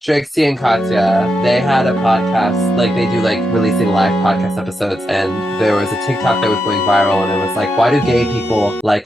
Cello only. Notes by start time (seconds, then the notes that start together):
0.59 F#2
1.52 F#2
2.38 F#2
3.31 F#2
4.35 F#2
5.29 F#2
6.21 F#2
7.11 F#2
8.02 E2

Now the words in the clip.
Trixie and Katya. They had a podcast, like they do like releasing live podcast episodes, and there was a TikTok that was going viral, and it was like, "Why do gay people like